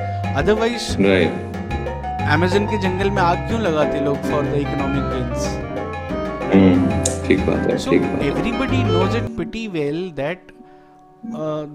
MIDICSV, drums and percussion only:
0, 0, Header, 1, 2, 480
1, 0, Start_track
1, 0, Key_signature, -1, "major"
1, 0, Tempo, 324675
1, 1805, Time_signature, 4, 2, 24, 8
1, 13708, End_track
2, 0, Start_track
2, 0, Title_t, "Drums"
2, 110, Note_on_c, 9, 63, 38
2, 258, Note_off_c, 9, 63, 0
2, 349, Note_on_c, 9, 56, 74
2, 352, Note_on_c, 9, 63, 107
2, 367, Note_on_c, 9, 75, 70
2, 376, Note_on_c, 9, 66, 62
2, 376, Note_on_c, 9, 68, 104
2, 497, Note_off_c, 9, 56, 0
2, 500, Note_off_c, 9, 63, 0
2, 515, Note_off_c, 9, 75, 0
2, 524, Note_off_c, 9, 66, 0
2, 524, Note_off_c, 9, 68, 0
2, 593, Note_on_c, 9, 63, 37
2, 741, Note_off_c, 9, 63, 0
2, 827, Note_on_c, 9, 63, 36
2, 838, Note_on_c, 9, 56, 100
2, 850, Note_on_c, 9, 68, 89
2, 975, Note_off_c, 9, 63, 0
2, 986, Note_off_c, 9, 56, 0
2, 998, Note_off_c, 9, 68, 0
2, 1075, Note_on_c, 9, 63, 34
2, 1081, Note_on_c, 9, 68, 94
2, 1082, Note_on_c, 9, 75, 70
2, 1223, Note_off_c, 9, 63, 0
2, 1229, Note_off_c, 9, 68, 0
2, 1230, Note_off_c, 9, 75, 0
2, 1308, Note_on_c, 9, 63, 90
2, 1318, Note_on_c, 9, 56, 65
2, 1330, Note_on_c, 9, 66, 90
2, 1456, Note_off_c, 9, 63, 0
2, 1466, Note_off_c, 9, 56, 0
2, 1478, Note_off_c, 9, 66, 0
2, 1549, Note_on_c, 9, 63, 79
2, 1554, Note_on_c, 9, 56, 60
2, 1563, Note_on_c, 9, 68, 78
2, 1697, Note_off_c, 9, 63, 0
2, 1702, Note_off_c, 9, 56, 0
2, 1711, Note_off_c, 9, 68, 0
2, 1790, Note_on_c, 9, 56, 97
2, 1790, Note_on_c, 9, 63, 37
2, 1808, Note_on_c, 9, 68, 118
2, 1811, Note_on_c, 9, 75, 71
2, 1938, Note_off_c, 9, 56, 0
2, 1938, Note_off_c, 9, 63, 0
2, 1956, Note_off_c, 9, 68, 0
2, 1959, Note_off_c, 9, 75, 0
2, 2036, Note_on_c, 9, 63, 35
2, 2184, Note_off_c, 9, 63, 0
2, 2273, Note_on_c, 9, 63, 108
2, 2275, Note_on_c, 9, 56, 69
2, 2285, Note_on_c, 9, 66, 67
2, 2285, Note_on_c, 9, 68, 72
2, 2421, Note_off_c, 9, 63, 0
2, 2423, Note_off_c, 9, 56, 0
2, 2433, Note_off_c, 9, 66, 0
2, 2433, Note_off_c, 9, 68, 0
2, 2504, Note_on_c, 9, 63, 39
2, 2504, Note_on_c, 9, 64, 88
2, 2521, Note_on_c, 9, 56, 78
2, 2523, Note_on_c, 9, 68, 112
2, 2527, Note_on_c, 9, 75, 71
2, 2652, Note_off_c, 9, 63, 0
2, 2652, Note_off_c, 9, 64, 0
2, 2669, Note_off_c, 9, 56, 0
2, 2671, Note_off_c, 9, 68, 0
2, 2675, Note_off_c, 9, 75, 0
2, 2747, Note_on_c, 9, 63, 35
2, 2754, Note_on_c, 9, 56, 103
2, 2895, Note_off_c, 9, 63, 0
2, 2901, Note_off_c, 9, 56, 0
2, 3008, Note_on_c, 9, 63, 35
2, 3010, Note_on_c, 9, 68, 67
2, 3156, Note_off_c, 9, 63, 0
2, 3157, Note_off_c, 9, 68, 0
2, 3236, Note_on_c, 9, 56, 70
2, 3237, Note_on_c, 9, 66, 81
2, 3237, Note_on_c, 9, 68, 101
2, 3241, Note_on_c, 9, 63, 89
2, 3246, Note_on_c, 9, 75, 76
2, 3384, Note_off_c, 9, 56, 0
2, 3385, Note_off_c, 9, 66, 0
2, 3385, Note_off_c, 9, 68, 0
2, 3388, Note_off_c, 9, 63, 0
2, 3394, Note_off_c, 9, 75, 0
2, 3483, Note_on_c, 9, 63, 89
2, 3484, Note_on_c, 9, 56, 70
2, 3630, Note_off_c, 9, 63, 0
2, 3631, Note_off_c, 9, 56, 0
2, 3720, Note_on_c, 9, 68, 82
2, 3721, Note_on_c, 9, 56, 110
2, 3725, Note_on_c, 9, 63, 35
2, 3868, Note_off_c, 9, 68, 0
2, 3869, Note_off_c, 9, 56, 0
2, 3872, Note_off_c, 9, 63, 0
2, 3956, Note_on_c, 9, 63, 40
2, 4103, Note_off_c, 9, 63, 0
2, 4199, Note_on_c, 9, 66, 65
2, 4199, Note_on_c, 9, 68, 114
2, 4204, Note_on_c, 9, 75, 77
2, 4205, Note_on_c, 9, 63, 103
2, 4208, Note_on_c, 9, 56, 75
2, 4346, Note_off_c, 9, 66, 0
2, 4346, Note_off_c, 9, 68, 0
2, 4352, Note_off_c, 9, 75, 0
2, 4353, Note_off_c, 9, 63, 0
2, 4356, Note_off_c, 9, 56, 0
2, 4448, Note_on_c, 9, 63, 37
2, 4596, Note_off_c, 9, 63, 0
2, 4674, Note_on_c, 9, 68, 89
2, 4681, Note_on_c, 9, 56, 100
2, 4687, Note_on_c, 9, 63, 37
2, 4822, Note_off_c, 9, 68, 0
2, 4828, Note_off_c, 9, 56, 0
2, 4835, Note_off_c, 9, 63, 0
2, 4923, Note_on_c, 9, 68, 110
2, 4931, Note_on_c, 9, 75, 73
2, 4934, Note_on_c, 9, 63, 39
2, 5071, Note_off_c, 9, 68, 0
2, 5079, Note_off_c, 9, 75, 0
2, 5082, Note_off_c, 9, 63, 0
2, 5163, Note_on_c, 9, 63, 86
2, 5168, Note_on_c, 9, 66, 88
2, 5169, Note_on_c, 9, 56, 77
2, 5311, Note_off_c, 9, 63, 0
2, 5316, Note_off_c, 9, 66, 0
2, 5317, Note_off_c, 9, 56, 0
2, 5402, Note_on_c, 9, 56, 67
2, 5402, Note_on_c, 9, 63, 75
2, 5405, Note_on_c, 9, 68, 82
2, 5549, Note_off_c, 9, 63, 0
2, 5550, Note_off_c, 9, 56, 0
2, 5553, Note_off_c, 9, 68, 0
2, 5638, Note_on_c, 9, 68, 113
2, 5639, Note_on_c, 9, 56, 94
2, 5652, Note_on_c, 9, 75, 67
2, 5786, Note_off_c, 9, 68, 0
2, 5787, Note_off_c, 9, 56, 0
2, 5800, Note_off_c, 9, 75, 0
2, 5892, Note_on_c, 9, 63, 37
2, 6040, Note_off_c, 9, 63, 0
2, 6119, Note_on_c, 9, 66, 59
2, 6119, Note_on_c, 9, 68, 65
2, 6121, Note_on_c, 9, 56, 69
2, 6136, Note_on_c, 9, 63, 100
2, 6267, Note_off_c, 9, 66, 0
2, 6267, Note_off_c, 9, 68, 0
2, 6269, Note_off_c, 9, 56, 0
2, 6284, Note_off_c, 9, 63, 0
2, 6353, Note_on_c, 9, 68, 110
2, 6361, Note_on_c, 9, 56, 73
2, 6361, Note_on_c, 9, 75, 69
2, 6367, Note_on_c, 9, 63, 36
2, 6367, Note_on_c, 9, 64, 95
2, 6501, Note_off_c, 9, 68, 0
2, 6509, Note_off_c, 9, 56, 0
2, 6509, Note_off_c, 9, 75, 0
2, 6515, Note_off_c, 9, 63, 0
2, 6515, Note_off_c, 9, 64, 0
2, 6595, Note_on_c, 9, 56, 95
2, 6742, Note_off_c, 9, 56, 0
2, 6841, Note_on_c, 9, 68, 66
2, 6850, Note_on_c, 9, 63, 34
2, 6988, Note_off_c, 9, 68, 0
2, 6998, Note_off_c, 9, 63, 0
2, 7073, Note_on_c, 9, 56, 71
2, 7080, Note_on_c, 9, 66, 79
2, 7080, Note_on_c, 9, 68, 105
2, 7087, Note_on_c, 9, 63, 84
2, 7091, Note_on_c, 9, 75, 70
2, 7220, Note_off_c, 9, 56, 0
2, 7227, Note_off_c, 9, 66, 0
2, 7227, Note_off_c, 9, 68, 0
2, 7235, Note_off_c, 9, 63, 0
2, 7239, Note_off_c, 9, 75, 0
2, 7306, Note_on_c, 9, 56, 70
2, 7326, Note_on_c, 9, 63, 93
2, 7454, Note_off_c, 9, 56, 0
2, 7474, Note_off_c, 9, 63, 0
2, 7555, Note_on_c, 9, 56, 102
2, 7568, Note_on_c, 9, 68, 72
2, 7573, Note_on_c, 9, 63, 32
2, 7703, Note_off_c, 9, 56, 0
2, 7716, Note_off_c, 9, 68, 0
2, 7721, Note_off_c, 9, 63, 0
2, 7803, Note_on_c, 9, 63, 40
2, 7951, Note_off_c, 9, 63, 0
2, 8040, Note_on_c, 9, 56, 71
2, 8046, Note_on_c, 9, 63, 107
2, 8050, Note_on_c, 9, 75, 65
2, 8061, Note_on_c, 9, 66, 58
2, 8061, Note_on_c, 9, 68, 109
2, 8187, Note_off_c, 9, 56, 0
2, 8194, Note_off_c, 9, 63, 0
2, 8198, Note_off_c, 9, 75, 0
2, 8208, Note_off_c, 9, 66, 0
2, 8208, Note_off_c, 9, 68, 0
2, 8291, Note_on_c, 9, 63, 39
2, 8439, Note_off_c, 9, 63, 0
2, 8521, Note_on_c, 9, 56, 94
2, 8532, Note_on_c, 9, 63, 39
2, 8533, Note_on_c, 9, 68, 96
2, 8669, Note_off_c, 9, 56, 0
2, 8680, Note_off_c, 9, 63, 0
2, 8681, Note_off_c, 9, 68, 0
2, 8771, Note_on_c, 9, 75, 72
2, 8772, Note_on_c, 9, 68, 105
2, 8775, Note_on_c, 9, 63, 33
2, 8919, Note_off_c, 9, 75, 0
2, 8920, Note_off_c, 9, 68, 0
2, 8923, Note_off_c, 9, 63, 0
2, 9004, Note_on_c, 9, 56, 64
2, 9009, Note_on_c, 9, 66, 79
2, 9020, Note_on_c, 9, 63, 83
2, 9151, Note_off_c, 9, 56, 0
2, 9157, Note_off_c, 9, 66, 0
2, 9168, Note_off_c, 9, 63, 0
2, 9242, Note_on_c, 9, 56, 69
2, 9246, Note_on_c, 9, 68, 78
2, 9390, Note_off_c, 9, 56, 0
2, 9394, Note_off_c, 9, 68, 0
2, 9472, Note_on_c, 9, 56, 95
2, 9490, Note_on_c, 9, 75, 63
2, 9492, Note_on_c, 9, 63, 37
2, 9493, Note_on_c, 9, 68, 108
2, 9620, Note_off_c, 9, 56, 0
2, 9638, Note_off_c, 9, 75, 0
2, 9640, Note_off_c, 9, 63, 0
2, 9641, Note_off_c, 9, 68, 0
2, 9745, Note_on_c, 9, 63, 33
2, 9893, Note_off_c, 9, 63, 0
2, 9963, Note_on_c, 9, 63, 95
2, 9968, Note_on_c, 9, 56, 74
2, 9968, Note_on_c, 9, 66, 62
2, 9968, Note_on_c, 9, 68, 66
2, 10111, Note_off_c, 9, 63, 0
2, 10116, Note_off_c, 9, 56, 0
2, 10116, Note_off_c, 9, 66, 0
2, 10116, Note_off_c, 9, 68, 0
2, 10204, Note_on_c, 9, 68, 111
2, 10205, Note_on_c, 9, 63, 36
2, 10205, Note_on_c, 9, 64, 92
2, 10210, Note_on_c, 9, 56, 76
2, 10210, Note_on_c, 9, 75, 72
2, 10352, Note_off_c, 9, 68, 0
2, 10353, Note_off_c, 9, 63, 0
2, 10353, Note_off_c, 9, 64, 0
2, 10358, Note_off_c, 9, 56, 0
2, 10358, Note_off_c, 9, 75, 0
2, 10448, Note_on_c, 9, 56, 101
2, 10451, Note_on_c, 9, 63, 34
2, 10596, Note_off_c, 9, 56, 0
2, 10599, Note_off_c, 9, 63, 0
2, 10676, Note_on_c, 9, 68, 65
2, 10678, Note_on_c, 9, 63, 31
2, 10824, Note_off_c, 9, 68, 0
2, 10826, Note_off_c, 9, 63, 0
2, 10910, Note_on_c, 9, 63, 88
2, 10914, Note_on_c, 9, 75, 71
2, 10915, Note_on_c, 9, 56, 64
2, 10919, Note_on_c, 9, 66, 85
2, 10919, Note_on_c, 9, 68, 104
2, 11058, Note_off_c, 9, 63, 0
2, 11062, Note_off_c, 9, 56, 0
2, 11062, Note_off_c, 9, 75, 0
2, 11067, Note_off_c, 9, 66, 0
2, 11067, Note_off_c, 9, 68, 0
2, 11155, Note_on_c, 9, 63, 88
2, 11157, Note_on_c, 9, 56, 61
2, 11303, Note_off_c, 9, 63, 0
2, 11305, Note_off_c, 9, 56, 0
2, 11388, Note_on_c, 9, 63, 39
2, 11392, Note_on_c, 9, 56, 102
2, 11393, Note_on_c, 9, 68, 71
2, 11536, Note_off_c, 9, 63, 0
2, 11539, Note_off_c, 9, 56, 0
2, 11541, Note_off_c, 9, 68, 0
2, 11627, Note_on_c, 9, 63, 36
2, 11775, Note_off_c, 9, 63, 0
2, 11864, Note_on_c, 9, 63, 106
2, 11868, Note_on_c, 9, 56, 66
2, 11874, Note_on_c, 9, 65, 79
2, 11874, Note_on_c, 9, 68, 108
2, 11891, Note_on_c, 9, 75, 68
2, 12012, Note_off_c, 9, 63, 0
2, 12016, Note_off_c, 9, 56, 0
2, 12021, Note_off_c, 9, 65, 0
2, 12021, Note_off_c, 9, 68, 0
2, 12039, Note_off_c, 9, 75, 0
2, 12107, Note_on_c, 9, 63, 38
2, 12115, Note_on_c, 9, 65, 80
2, 12254, Note_off_c, 9, 63, 0
2, 12263, Note_off_c, 9, 65, 0
2, 12342, Note_on_c, 9, 63, 35
2, 12354, Note_on_c, 9, 56, 99
2, 12357, Note_on_c, 9, 66, 94
2, 12357, Note_on_c, 9, 68, 88
2, 12490, Note_off_c, 9, 63, 0
2, 12502, Note_off_c, 9, 56, 0
2, 12504, Note_off_c, 9, 66, 0
2, 12504, Note_off_c, 9, 68, 0
2, 12588, Note_on_c, 9, 63, 35
2, 12595, Note_on_c, 9, 68, 104
2, 12605, Note_on_c, 9, 75, 73
2, 12735, Note_off_c, 9, 63, 0
2, 12743, Note_off_c, 9, 68, 0
2, 12753, Note_off_c, 9, 75, 0
2, 12817, Note_on_c, 9, 63, 81
2, 12839, Note_on_c, 9, 56, 72
2, 12842, Note_on_c, 9, 66, 103
2, 12964, Note_off_c, 9, 63, 0
2, 12987, Note_off_c, 9, 56, 0
2, 12990, Note_off_c, 9, 66, 0
2, 13076, Note_on_c, 9, 56, 68
2, 13081, Note_on_c, 9, 66, 78
2, 13081, Note_on_c, 9, 68, 72
2, 13224, Note_off_c, 9, 56, 0
2, 13229, Note_off_c, 9, 66, 0
2, 13229, Note_off_c, 9, 68, 0
2, 13317, Note_on_c, 9, 63, 39
2, 13322, Note_on_c, 9, 56, 108
2, 13324, Note_on_c, 9, 75, 74
2, 13329, Note_on_c, 9, 68, 99
2, 13465, Note_off_c, 9, 63, 0
2, 13470, Note_off_c, 9, 56, 0
2, 13472, Note_off_c, 9, 75, 0
2, 13477, Note_off_c, 9, 68, 0
2, 13560, Note_on_c, 9, 63, 35
2, 13708, Note_off_c, 9, 63, 0
2, 13708, End_track
0, 0, End_of_file